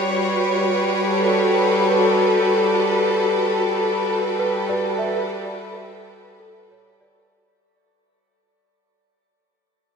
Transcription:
Already playing: string section G3 F#4 B4 C#5
1.04 string section A4
4.39 celesta B4
4.69 celesta D5
4.99 celesta E5
6.40 celesta A4
6.71 celesta C#5
7.01 celesta D5

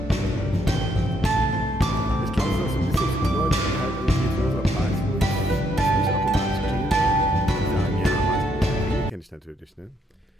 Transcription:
Already playing: steel-string acoustic guitar A3 D4 A4
0.09 picked electric bass G1, steel-string acoustic guitar F#3, kick
0.25 floor tom
0.37 steel-string acoustic guitar G3
0.53 mid tom
0.66 picked electric bass A1, steel-string acoustic guitar A2, mandolin G5, kick, floor tom
0.96 steel-string acoustic guitar C4, floor tom, mid tom
1.23 steel-string acoustic guitar A3, mandolin A5, kick
1.38 floor tom
1.52 steel-string acoustic guitar C5
1.80 picked electric bass A1, steel-string acoustic guitar E3, mandolin D6, kick, floor tom
2.09 steel-string acoustic guitar C4, floor tom
2.37 picked electric bass G2, steel-string acoustic guitar A3, mandolin C6, kick
2.52 floor tom
2.65 picked electric bass C2, steel-string acoustic guitar C3
2.80 mid tom
2.94 steel-string acoustic guitar E4, mandolin D6, kick, floor tom
3.22 steel-string acoustic guitar G3, mandolin D6, floor tom, mid tom
3.51 steel-string acoustic guitar C5, mandolin D6, kick, snare
3.66 floor tom
3.79 steel-string acoustic guitar G3
4.08 picked electric bass C2, steel-string acoustic guitar E4, kick, floor tom, mid tom
4.36 steel-string acoustic guitar G3, floor tom
4.65 picked electric bass G#1, kick
4.79 floor tom, mid tom
4.93 steel-string acoustic guitar C3
5.21 picked electric bass G1, steel-string acoustic guitar G2 G3 D4 G4 B4, ukulele G4, mandolin B5, kick, floor tom
5.49 steel-string acoustic guitar D4 G4 B4, ukulele B4, floor tom, mid tom
5.77 steel-string acoustic guitar G3 D4 G4 B4, ukulele D5, mandolin A5, kick
5.93 floor tom
6.06 steel-string acoustic guitar D4 G4 B4, ukulele G5
6.28 mandolin A5
6.33 picked electric bass G1, steel-string acoustic guitar D3 G3 D4 G4 B4, ukulele D5, mandolin G5, kick, floor tom
6.62 steel-string acoustic guitar D4 G4 B4, ukulele B4, floor tom
6.91 picked electric bass F1, steel-string acoustic guitar G3 D4 G4 B4, ukulele G4, mandolin A5, kick
7.05 floor tom
7.20 steel-string acoustic guitar D4 G4 B4, ukulele B4
7.34 mid tom
7.48 picked electric bass F#1, steel-string acoustic guitar F#3 A3 D4 F#4 A4, ukulele F#4, mandolin B5, kick, floor tom
7.76 steel-string acoustic guitar D4 F#4 A4, ukulele A4, floor tom, mid tom
8.04 steel-string acoustic guitar F#3 A3 D4 F#4 A4, ukulele D5, mandolin A5, kick
8.19 floor tom
8.32 steel-string acoustic guitar D4 F#4 A4, ukulele F#5
8.61 picked electric bass F#1, steel-string acoustic guitar F#3 A3 D4 F#4 A4, ukulele D5, mandolin E5, kick, floor tom
8.89 steel-string acoustic guitar D4 F#4 A4, ukulele A4, floor tom

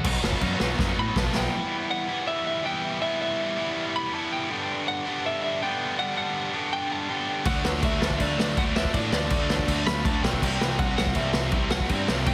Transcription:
0.04 picked electric bass B1, distorted electric guitar B2 F#3 B3 D#4, kick, crash
0.23 picked electric bass F#1, distorted electric guitar B2 F#3 B3 D#4, snare
0.32 kick
0.41 picked electric bass F#2, distorted electric guitar B2 F#3 B3 D#4, kick, crash
0.60 picked electric bass B1, distorted electric guitar B2 F#3 B3 D#4, snare
0.79 picked electric bass F#2, distorted electric guitar B2 F#3 B3 D#4, kick, snare
0.98 picked electric bass A2, distorted electric guitar B2 F#3 B3 D#4, lead electric guitar B5
1.16 picked electric bass B1, distorted electric guitar B2 F#3 B3 D#4, lead electric guitar A5, kick, snare
1.34 picked electric bass B1, distorted electric guitar B2 F#3 B3 D#4, lead electric guitar G5, snare
1.53 distorted electric guitar E3 G3 B3 E4
1.91 lead electric guitar F#5
2.08 distorted electric guitar E3 G3 B3 E4
2.27 lead electric guitar E5
2.47 lead electric guitar E5
2.64 distorted electric guitar E3 G3 B3 E4, lead electric guitar G5
3.01 distorted electric guitar E3 G3 B3 E4, lead electric guitar E5
3.22 lead electric guitar E5
3.57 distorted electric guitar E3 G3 B3 E4
3.96 lead electric guitar B5
4.12 distorted electric guitar E3 G3 B3 E4, lead electric guitar A5
4.32 lead electric guitar G5
4.50 distorted electric guitar G2 D3 G3 B3 D4
4.88 lead electric guitar F#5
5.05 distorted electric guitar G2 D3 G3 B3 D4
5.26 lead electric guitar E5
5.43 lead electric guitar E5
5.61 distorted electric guitar G2 D3 G3 B3 D4, lead electric guitar G5
5.98 distorted electric guitar G2 D3 G3 B3 D4, lead electric guitar F#5
6.17 lead electric guitar F#5
6.53 distorted electric guitar G2 D3 G3 B3 D4
6.73 lead electric guitar G5
6.92 lead electric guitar A5
7.09 distorted electric guitar G2 D3 G3 B3 D4, lead electric guitar G5
7.45 picked electric bass D2, distorted electric guitar D3 F#3 A3 D4, lead electric guitar F#5, kick, crash
7.65 picked electric bass D2, snare
7.82 picked electric bass D2, lead electric guitar E5, kick, crash
8.01 picked electric bass D2, distorted electric guitar D3 F#3 A3 D4, snare
8.11 kick
8.20 picked electric bass D2, lead electric guitar D5, kick, crash
8.38 picked electric bass D2, lead electric guitar D5, snare
8.57 picked electric bass D2, distorted electric guitar D3 F#3 A3 D4, lead electric guitar F#5, kick, crash
8.75 distorted electric guitar D3 A3 D4, lead electric guitar E5, snare
8.85 kick
8.94 picked electric bass A2, distorted electric guitar D3 F#3 A3 D4, lead electric guitar D5, kick, crash
9.12 picked electric bass D2, lead electric guitar D5, snare
9.30 picked electric bass D2, kick, crash
9.50 distorted electric guitar D3 F#3 A3 D4, snare
9.59 kick
9.68 picked electric bass D2, kick, crash
9.86 picked electric bass D2, lead electric guitar B5, snare
10.05 picked electric bass D2, distorted electric guitar D3 F#3 A3, lead electric guitar A5, kick, crash
10.09 distorted electric guitar D4
10.23 picked electric bass B1, distorted electric guitar D3 A3 D4, lead electric guitar G5, snare
10.33 kick
10.42 picked electric bass C2, distorted electric guitar C3 G3 C4 E4, kick, crash
10.61 picked electric bass C2, snare
10.79 picked electric bass C2, lead electric guitar F#5, kick, crash
10.97 picked electric bass C2, distorted electric guitar C3 G3 C4 E4, lead electric guitar F#5, snare
11.06 kick
11.15 picked electric bass C2, lead electric guitar E5, kick, crash
11.33 picked electric bass C2, snare
11.52 picked electric bass C2, distorted electric guitar C3 G3 C4 E4, kick, crash
11.70 distorted electric guitar C3 G3 C4, lead electric guitar F#5, snare
11.80 kick
11.89 picked electric bass G2, distorted electric guitar C3 G3 C4 E4, lead electric guitar G5, kick, crash
12.08 picked electric bass C2, snare
12.26 picked electric bass C2, lead electric guitar G5, kick, crash

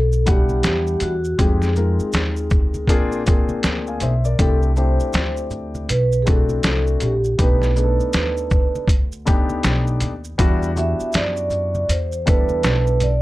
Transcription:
Already playing: upright bass B1, vibraphone A4
0.12 maracas
0.25 grand piano F#3 B3 D4 E4 F#5, vibraphone G4, kick, closed hi-hat, high conga, shaker, maracas
0.32 grand piano G3
0.49 high conga, maracas
0.63 upright bass E2, snare, closed hi-hat, maracas
0.87 maracas
1.00 upright bass E2, vibraphone F#4, closed hi-hat, low conga, shaker, maracas
1.25 maracas
1.38 upright bass F2, grand piano G#3 C4 D#4 F4 G4, vibraphone G#4, kick, closed hi-hat, maracas
1.62 snare, maracas
1.75 grand piano G#3 C4 D#4 F4 A#4, high conga, shaker, maracas
1.99 muted upright bass stroke, maracas
2.12 upright bass D#2, snare, closed hi-hat, maracas
2.37 maracas
2.50 kick, low conga, maracas, shaker
2.74 high conga, maracas
2.87 upright bass A#1, grand piano A#3 C4 D4 F4 G#4, kick, closed hi-hat, low conga, maracas
3.12 maracas
3.26 grand piano A#3 C4 D4 F4 G#4, kick, closed hi-hat, high conga, maracas, shaker
3.49 high conga, maracas
3.63 upright bass D2, snare, closed hi-hat, maracas
3.87 grand piano F5 G#5, maracas
4.00 upright bass B1, grand piano C5 E5, closed hi-hat, low conga, shaker, maracas
4.25 grand piano A#4 D5, maracas
4.39 upright bass C2, grand piano A3 C4 D4 E4 G4, vibraphone A4, kick, closed hi-hat, maracas
4.63 maracas
4.76 grand piano A3 C4 D4 E4 G4, vibraphone C5, high conga, shaker, maracas
4.99 muted upright bass stroke, maracas
5.13 upright bass D2, snare, closed hi-hat, maracas
5.37 maracas
5.50 low conga, shaker, maracas
5.75 high conga, maracas
5.89 upright bass B1, vibraphone B4, closed hi-hat, low conga, maracas
6.12 maracas
6.22 grand piano A3 C4 D4, vibraphone G#4
6.27 grand piano E4 F#4, vibraphone A4, kick, closed hi-hat, high conga, maracas, shaker
6.49 high conga, maracas
6.63 upright bass C2, snare, closed hi-hat, maracas
6.87 maracas
7.00 upright bass A#1, vibraphone G4, closed hi-hat, low conga, shaker, maracas
7.24 maracas
7.38 upright bass B1, grand piano A3 B3 D4 D#4 G4, vibraphone B4, kick, closed hi-hat, maracas
7.62 snare, maracas
7.75 grand piano A3 B3 D4 D#4 G#4, high conga, shaker, maracas
7.84 grand piano A4
7.99 muted upright bass stroke, maracas
8.13 upright bass D#2, snare, closed hi-hat, maracas
8.37 maracas
8.50 kick, low conga, shaker, maracas
8.75 high conga, maracas
8.88 upright bass D2, kick, closed hi-hat, low conga, maracas
9.12 maracas
9.25 grand piano A3 B3 D4 D#4 G4, kick, closed hi-hat, high conga, shaker, maracas
9.49 high conga, maracas
9.63 upright bass B1, snare, closed hi-hat, maracas
9.87 maracas
10.00 upright bass D#2, closed hi-hat, low conga, shaker, maracas
10.24 maracas
10.38 upright bass E2, grand piano G3 B3 D4 E4 F#4, kick, closed hi-hat, maracas
10.63 maracas
10.75 grand piano B3 D4 E4 F#4 G4, vibraphone E5, high conga, shaker, maracas
11.00 muted upright bass stroke, maracas
11.13 upright bass F#2, vibraphone D5, snare, closed hi-hat, maracas
11.37 maracas
11.50 low conga, maracas, shaker
11.75 high conga, maracas
11.89 upright bass E2, vibraphone C5, closed hi-hat, low conga, maracas
12.12 maracas
12.26 grand piano G3 B3 D4 E4 A4, vibraphone B4, kick, closed hi-hat, high conga, shaker, maracas
12.49 high conga, maracas
12.63 upright bass B1, snare, closed hi-hat, maracas
12.87 maracas
13.00 vibraphone D5, closed hi-hat, low conga, shaker, maracas

